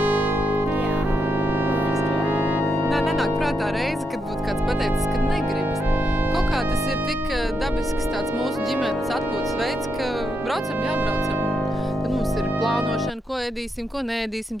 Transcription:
Already playing: tuba G#1, trombone D#3, trumpet G#4, french horn G#4, cornet C6
0.66 trumpet D#4
1.04 trombone C#3, french horn E4, trumpet G4, cornet A#5
2.23 trumpet G#4
2.62 trumpet A#4
4.21 tuba G#1, trombone C3, french horn D#4, trumpet G#4, cornet G#5
5.41 trumpet A#4
5.81 trumpet C5
6.59 trumpet D#5
7.37 tuba G1, trombone C#3, trumpet A#4, cornet D#5
8.56 trumpet C#5
8.94 trumpet A#4
10.13 trumpet G4
10.52 tuba G#1, trombone C3, french horn D#4, trumpet C5, cornet D#5
12.09 trombone C3, french horn D#4, cornet D#5, trumpet D#5

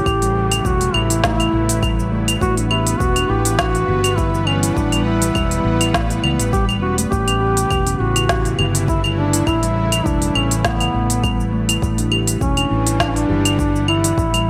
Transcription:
Already playing: synth drone C#3 A3 B3 E4 B4, duduk G4
0.06 fretless electric bass A1, kick, claves, shaker
0.22 steel tongue drum G3, open hi-hat, shaker
0.51 steel tongue drum E3, open hi-hat, claves, shaker
0.65 fretless electric bass E1, steel tongue drum G3, duduk F#4, kick, shaker
0.81 open hi-hat, shaker
0.94 fretless electric bass A1, duduk E4, claves
1.10 steel tongue drum E4, open hi-hat, shaker
1.24 steel tongue drum A3, duduk E4, kick, snare, shaker
1.40 open hi-hat, claves, shaker
1.53 fretless electric bass A1
1.69 open hi-hat, shaker
1.82 steel tongue drum G3, kick, claves, shaker
1.99 shaker
2.12 steel tongue drum A3
2.28 steel tongue drum E4, open hi-hat, claves, shaker
2.41 fretless electric bass A1, synth drone E3, steel tongue drum A3, duduk F#4, kick, shaker
2.57 steel tongue drum D4, open hi-hat, shaker
2.71 duduk E4, steel tongue drum G4, claves
2.87 open hi-hat, shaker
2.99 fretless electric bass E1, duduk F#4, kick, shaker
3.06 synth drone G3
3.16 steel tongue drum D4, open hi-hat, claves, shaker
3.29 fretless electric bass A1, steel tongue drum E4, duduk G4
3.45 steel tongue drum E4, open hi-hat, shaker
3.59 steel tongue drum D4, duduk F#4, kick, snare, claves, shaker
3.63 synth drone F#5
3.75 open hi-hat, shaker
3.88 fretless electric bass G1, steel tongue drum G4
4.04 open hi-hat, claves, shaker
4.17 duduk E4, kick, shaker
4.35 shaker
4.46 duduk C#4, steel tongue drum E4, claves
4.63 steel tongue drum E4, open hi-hat, shaker
4.76 fretless electric bass A1, duduk D4, kick, shaker
4.92 steel tongue drum G3, open hi-hat, claves, shaker
5.05 duduk E4
5.22 steel tongue drum E3, open hi-hat, shaker
5.35 fretless electric bass E1, steel tongue drum G3, kick, claves, shaker
5.51 open hi-hat, shaker
5.65 fretless electric bass A1
5.81 steel tongue drum E4, open hi-hat, claves, shaker
5.94 steel tongue drum A3, kick, snare, shaker
6.10 open hi-hat, shaker
6.24 fretless electric bass C#2, claves
6.39 fretless electric bass A1, open hi-hat, shaker
6.53 steel tongue drum G3, duduk G4, kick, shaker
6.69 claves, shaker
6.82 fretless electric bass E1, steel tongue drum C#4, duduk F#4
6.98 steel tongue drum A3, open hi-hat, shaker
7.11 fretless electric bass A1, synth drone C#3, steel tongue drum A3, duduk G4, kick, shaker
7.27 steel tongue drum C#4, open hi-hat, claves, shaker
7.41 steel tongue drum G4
7.57 open hi-hat, shaker
7.71 fretless electric bass E1, synth drone E4, kick, claves, shaker
7.75 synth drone A3
7.86 steel tongue drum C#4, open hi-hat, shaker
7.99 fretless electric bass A1, steel tongue drum E4, duduk F#4
8.16 steel tongue drum E4, open hi-hat, claves, shaker
8.29 steel tongue drum C#4, kick, snare, shaker
8.45 open hi-hat, shaker
8.59 fretless electric bass G1, steel tongue drum G4, claves
8.75 open hi-hat, shaker
8.88 duduk E4, kick, shaker
9.04 claves, shaker
9.17 duduk D4, steel tongue drum E4
9.33 steel tongue drum E4, open hi-hat, shaker
9.47 fretless electric bass A1, duduk E4, kick, claves, shaker
9.63 steel tongue drum G3, open hi-hat, shaker
9.92 steel tongue drum E3, open hi-hat, claves, shaker
10.06 fretless electric bass E1, steel tongue drum G3, duduk D4, kick, shaker
10.22 open hi-hat, shaker
10.35 fretless electric bass A1, duduk C#4, claves
10.51 steel tongue drum E4, open hi-hat, shaker
10.58 duduk C#4
10.64 steel tongue drum A3, duduk B3, kick, snare, shaker
10.80 open hi-hat, claves, shaker
10.94 fretless electric bass A1
11.10 open hi-hat, shaker
11.23 steel tongue drum G3, kick, claves, shaker
11.40 shaker
11.53 steel tongue drum A3
11.69 steel tongue drum E4, open hi-hat, claves, shaker
11.82 fretless electric bass A1, synth drone E3, steel tongue drum A3, kick, shaker
11.98 steel tongue drum D4, open hi-hat, shaker
12.11 steel tongue drum G4, claves
12.18 synth drone G3
12.27 open hi-hat, shaker
12.41 fretless electric bass E1, duduk C#4, kick, shaker
12.57 steel tongue drum D4, open hi-hat, claves, shaker
12.70 fretless electric bass A1, steel tongue drum E4
12.86 steel tongue drum E4, synth drone F#5, open hi-hat, shaker
13.00 steel tongue drum D4, duduk D4, kick, snare, claves, shaker
13.08 duduk C#4
13.16 duduk D4, open hi-hat, shaker
13.29 fretless electric bass G1, steel tongue drum G4
13.45 open hi-hat, claves, shaker
13.59 duduk D4, kick, shaker
13.76 shaker
13.88 steel tongue drum E4, duduk E4, claves
14.04 steel tongue drum E4, open hi-hat, shaker
14.18 fretless electric bass A1, kick, shaker
14.33 steel tongue drum G3, open hi-hat, claves, shaker

